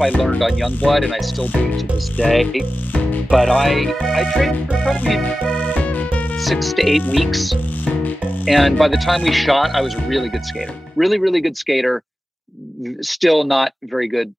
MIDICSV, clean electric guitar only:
0, 0, Header, 1, 2, 480
1, 0, Start_track
1, 0, Key_signature, -6, "minor"
1, 0, Tempo, 351494
1, 676, Time_signature, 4, 2, 24, 8
1, 19234, End_track
2, 0, Start_track
2, 0, Title_t, "Clean electric guitar"
2, 0, Program_c, 0, 27
2, 193, Note_on_c, 0, 63, 91
2, 199, Note_on_c, 0, 66, 82
2, 205, Note_on_c, 0, 70, 97
2, 205, Note_on_c, 0, 75, 72
2, 422, Note_off_c, 0, 75, 0
2, 439, Note_on_c, 0, 78, 71
2, 531, Note_off_c, 0, 63, 0
2, 533, Note_off_c, 0, 66, 0
2, 536, Note_off_c, 0, 70, 0
2, 661, Note_off_c, 0, 78, 0
2, 1148, Note_on_c, 0, 63, 85
2, 1154, Note_on_c, 0, 68, 78
2, 1161, Note_on_c, 0, 71, 90
2, 1488, Note_off_c, 0, 63, 0
2, 1490, Note_off_c, 0, 68, 0
2, 1494, Note_off_c, 0, 71, 0
2, 2106, Note_on_c, 0, 63, 87
2, 2114, Note_on_c, 0, 68, 86
2, 2120, Note_on_c, 0, 71, 98
2, 2447, Note_off_c, 0, 63, 0
2, 2452, Note_off_c, 0, 68, 0
2, 2452, Note_off_c, 0, 71, 0
2, 3057, Note_on_c, 0, 63, 86
2, 3065, Note_on_c, 0, 68, 82
2, 3070, Note_on_c, 0, 70, 86
2, 3402, Note_off_c, 0, 63, 0
2, 3405, Note_off_c, 0, 68, 0
2, 3408, Note_off_c, 0, 70, 0
2, 4013, Note_on_c, 0, 63, 90
2, 4020, Note_on_c, 0, 68, 81
2, 4026, Note_on_c, 0, 71, 90
2, 4360, Note_off_c, 0, 63, 0
2, 4363, Note_off_c, 0, 68, 0
2, 4366, Note_off_c, 0, 71, 0
2, 4977, Note_on_c, 0, 63, 76
2, 4984, Note_on_c, 0, 66, 65
2, 4991, Note_on_c, 0, 71, 80
2, 5322, Note_off_c, 0, 63, 0
2, 5326, Note_off_c, 0, 66, 0
2, 5327, Note_off_c, 0, 71, 0
2, 5943, Note_on_c, 0, 63, 76
2, 5953, Note_on_c, 0, 66, 67
2, 5957, Note_on_c, 0, 71, 85
2, 6285, Note_off_c, 0, 63, 0
2, 6290, Note_off_c, 0, 66, 0
2, 6291, Note_off_c, 0, 71, 0
2, 6906, Note_on_c, 0, 63, 68
2, 6913, Note_on_c, 0, 66, 65
2, 6922, Note_on_c, 0, 71, 78
2, 7246, Note_off_c, 0, 63, 0
2, 7250, Note_off_c, 0, 66, 0
2, 7252, Note_off_c, 0, 71, 0
2, 7860, Note_on_c, 0, 63, 76
2, 7869, Note_on_c, 0, 66, 69
2, 7873, Note_on_c, 0, 71, 86
2, 8203, Note_off_c, 0, 63, 0
2, 8206, Note_off_c, 0, 66, 0
2, 8209, Note_off_c, 0, 71, 0
2, 8828, Note_on_c, 0, 63, 82
2, 8840, Note_on_c, 0, 70, 98
2, 8841, Note_on_c, 0, 66, 79
2, 9168, Note_off_c, 0, 63, 0
2, 9171, Note_off_c, 0, 66, 0
2, 9173, Note_off_c, 0, 70, 0
2, 9776, Note_on_c, 0, 63, 87
2, 9787, Note_on_c, 0, 66, 82
2, 9787, Note_on_c, 0, 70, 103
2, 10122, Note_off_c, 0, 63, 0
2, 10124, Note_off_c, 0, 66, 0
2, 10126, Note_off_c, 0, 70, 0
2, 10738, Note_on_c, 0, 63, 88
2, 10744, Note_on_c, 0, 66, 76
2, 10750, Note_on_c, 0, 70, 95
2, 11081, Note_off_c, 0, 63, 0
2, 11085, Note_off_c, 0, 66, 0
2, 11088, Note_off_c, 0, 70, 0
2, 11699, Note_on_c, 0, 63, 84
2, 11707, Note_on_c, 0, 66, 80
2, 11715, Note_on_c, 0, 70, 102
2, 12042, Note_off_c, 0, 63, 0
2, 12046, Note_off_c, 0, 66, 0
2, 12050, Note_off_c, 0, 70, 0
2, 12663, Note_on_c, 0, 63, 66
2, 12673, Note_on_c, 0, 66, 62
2, 12675, Note_on_c, 0, 70, 75
2, 13005, Note_off_c, 0, 63, 0
2, 13008, Note_off_c, 0, 66, 0
2, 13010, Note_off_c, 0, 70, 0
2, 13622, Note_on_c, 0, 63, 67
2, 13628, Note_on_c, 0, 66, 67
2, 13634, Note_on_c, 0, 70, 80
2, 13964, Note_off_c, 0, 63, 0
2, 13968, Note_off_c, 0, 66, 0
2, 13969, Note_off_c, 0, 70, 0
2, 14581, Note_on_c, 0, 63, 77
2, 14591, Note_on_c, 0, 66, 75
2, 14594, Note_on_c, 0, 70, 94
2, 14924, Note_off_c, 0, 63, 0
2, 14930, Note_off_c, 0, 66, 0
2, 14931, Note_off_c, 0, 70, 0
2, 15542, Note_on_c, 0, 63, 81
2, 15555, Note_on_c, 0, 66, 73
2, 15556, Note_on_c, 0, 70, 83
2, 15887, Note_off_c, 0, 63, 0
2, 15889, Note_off_c, 0, 66, 0
2, 15892, Note_off_c, 0, 70, 0
2, 19234, End_track
0, 0, End_of_file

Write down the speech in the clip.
I learned on Youngblood, and I still do it to this day. But I I trained for probably six to eight weeks, and by the time we shot, I was a really good skater. Really, really good skater still not very good